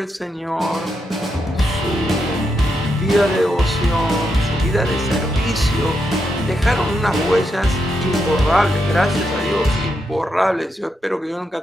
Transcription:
0.60 snare medium
0.72 snare medium
0.85 snare medium
1.10 snare medium
1.22 snare medium
1.34 mid tom medium
1.47 mid tom medium
1.58 2.05 D1 loud
1.58 2.08 D2 medium
1.58 2.08 A2 loud
1.58 2.09 D3 loud
1.58 3.83 D4 medium
1.58 4.33 A4 medium
1.58 3.83 E5 medium
1.58 kick loud
1.58 open hi-hat medium
1.84 open hi-hat medium
2.09 2.32 F1 medium
2.09 2.33 F2 medium
2.09 2.34 C3 medium
2.09 2.34 F3 loud
2.09 snare loud
2.09 open hi-hat medium
2.34 2.58 D1 medium
2.34 2.54 D2 medium
2.34 2.54 A2 medium
2.34 open hi-hat medium
2.58 2.82 D1 medium
2.58 2.83 D2 medium
2.58 2.82 A2 loud
2.58 2.83 D3 loud
2.58 kick loud
2.58 open hi-hat medium
2.84 3.08 D1 medium
2.84 3.04 D2 medium
2.84 3.04 A2 medium
2.84 open hi-hat medium
3.08 3.32 F1 medium
3.08 3.33 F2 medium
3.08 3.33 C3 medium
3.08 3.33 F3 loud
3.08 snare loud
3.08 open hi-hat medium
3.34 muted overdriven electric guitar stroke medium
3.34 muted picked electric bass stroke soft
3.34 muted distorted electric guitar stroke medium
3.34 open hi-hat medium
3.59 3.83 D1 loud
3.59 3.83 D2 medium
3.59 3.82 A2 loud
3.59 3.84 D3 loud
3.59 kick loud
3.59 open hi-hat medium
3.83 4.31 A1 loud
3.83 4.33 A2 medium
3.83 4.34 E3 loud
3.83 4.34 A3 medium
3.83 4.34 A3 loud
3.83 4.34 E4 medium
3.83 kick loud
3.83 open hi-hat medium
3.97 snare soft
4.09 snare loud
4.09 open hi-hat medium
4.34 4.58 D1 loud
4.34 4.58 D2 loud
4.34 4.58 A2 loud
4.34 4.59 D3 loud
4.34 7.60 D4 medium
4.34 7.60 A4 medium
4.34 7.60 E5 medium
4.34 kick loud
4.34 open hi-hat medium
4.59 4.84 D1 medium
4.59 4.80 D2 medium
4.59 4.80 A2 medium
4.59 kick medium
4.59 open hi-hat medium
4.85 5.09 C2 loud
4.85 5.10 C3 medium
4.85 5.10 G3 medium
4.85 5.10 C4 loud
4.85 open hi-hat medium
5.09 5.33 D1 medium
5.09 5.31 D2 medium
5.09 5.31 A2 medium
5.09 snare loud
5.09 open hi-hat medium
5.35 5.59 A1 loud
5.35 5.60 A2 loud
5.35 5.60 E3 loud
5.35 5.60 A3 loud
5.35 kick medium
5.35 open hi-hat medium
5.61 6.08 D1 loud
5.61 6.11 D2 medium
5.61 6.11 A2 loud
5.61 6.11 D3 medium
5.61 kick loud
5.61 open hi-hat medium
5.86 open hi-hat medium
6.00 snare soft
6.11 6.35 F1 loud
6.11 6.36 F2 medium
6.11 6.36 C3 loud
6.11 6.37 F3 medium
6.11 snare loud
6.11 open hi-hat medium
6.37 6.60 D1 medium
6.37 6.57 D2 medium
6.37 6.58 A2 medium
6.37 open hi-hat medium
6.62 6.86 D1 medium
6.62 6.87 D2 medium
6.62 6.88 A2 loud
6.62 6.88 D3 loud
6.62 kick loud
6.62 open hi-hat medium
6.88 7.11 D1 medium
6.88 7.08 D2 medium
6.88 7.09 A2 medium
6.88 open hi-hat medium
7.01 snare soft
7.13 7.36 F1 loud
7.13 7.38 F2 medium
7.13 7.38 C3 loud
7.13 7.39 F3 loud
7.13 snare loud
7.13 open hi-hat medium
7.38 muted distorted electric guitar stroke medium
7.38 muted overdriven electric guitar stroke medium
7.38 muted picked electric bass stroke soft
7.38 open hi-hat medium
7.63 8.35 F1 medium
7.63 8.38 F2 loud
7.63 8.39 C3 medium
7.63 8.38 F3 medium
7.63 8.39 F3 loud
7.63 8.38 C4 medium
7.63 8.38 G4 medium
7.63 kick loud
7.63 open hi-hat medium
7.89 open hi-hat medium
8.13 snare loud
8.13 open hi-hat medium
8.39 9.11 G1 medium
8.39 9.14 G2 medium
8.39 9.13 D3 medium
8.39 9.15 G3 loud
8.39 9.15 G3 medium
8.39 9.66 D4 medium
8.39 9.65 A4 medium
8.39 kick loud
8.39 open hi-hat medium
8.64 open hi-hat medium
8.89 open hi-hat medium
9.02 snare soft
9.14 9.61 D2 medium
9.14 9.64 D3 medium
9.14 9.65 A3 medium
9.14 9.65 D4 loud
9.14 9.65 E5 medium
9.14 snare loud
9.14 open hi-hat medium
9.40 open hi-hat medium
9.64 9.89 D1 medium
9.64 9.86 D2 medium
9.64 9.86 A2 loud
9.64 9.86 D3 loud
9.64 9.90 D4 medium
9.64 9.89 A4 medium
9.64 9.89 E5 medium
9.64 kick loud
9.64 crash medium

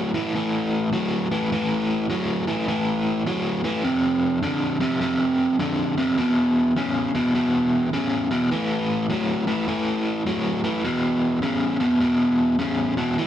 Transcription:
0.00 0.10 A2 medium
0.00 0.10 F#3 medium
0.14 0.33 A2 medium
0.14 0.33 E3 medium
0.34 0.89 A2 medium
0.34 0.89 E3 medium
0.93 1.27 A2 medium
0.93 1.27 F#3 medium
1.31 1.50 A2 medium
1.31 1.50 E3 medium
1.52 2.06 A2 medium
1.52 2.06 E3 medium
2.10 2.44 A2 medium
2.10 2.44 F#3 medium
2.47 2.66 A2 medium
2.47 2.66 E3 medium
2.68 3.22 A2 medium
2.68 3.22 E3 medium
3.26 3.61 A2 medium
3.26 3.61 F#3 medium
3.64 3.83 A2 medium
3.64 3.83 E3 medium
3.84 4.39 F2 medium
3.84 4.39 C3 medium
4.43 4.77 F2 medium
4.43 4.77 D3 medium
4.80 4.99 F2 medium
4.80 4.99 C3 medium
5.01 5.55 F2 medium
5.01 5.56 C3 medium
5.59 5.94 F2 medium
5.59 5.94 D3 medium
5.97 6.16 F2 medium
5.97 6.16 C3 medium
6.18 6.72 E2 medium
6.18 6.72 B2 medium
6.76 7.11 E2 medium
6.76 7.11 C#3 medium
7.15 7.33 E2 medium
7.15 7.33 B2 medium
7.35 7.89 E2 medium
7.35 7.89 B2 medium
7.93 8.27 E2 medium
7.93 8.27 C#3 loud
8.31 8.49 E2 medium
8.31 8.49 B2 medium
8.51 9.06 A2 medium
8.51 9.06 E3 loud
9.10 9.44 A2 medium
9.10 9.44 F#3 medium
9.47 9.66 A2 medium
9.47 9.66 E3 medium
9.68 10.22 A2 medium
9.68 10.22 E3 medium
10.26 10.60 A2 medium
10.26 10.61 F#3 medium
10.64 10.82 A2 medium
10.64 10.83 E3 medium
10.84 11.39 E2 medium
10.84 11.39 B2 medium
11.42 11.76 E2 medium
11.42 11.77 C#3 medium
11.80 11.99 E2 medium
11.80 11.99 B2 medium
12.00 12.55 E2 medium
12.00 12.55 B2 medium
12.59 12.93 E2 medium
12.59 12.93 C#3 medium
12.97 13.15 E2 medium
12.97 13.16 B2 medium
13.18 13.26 A2 medium
13.18 13.26 E3 medium

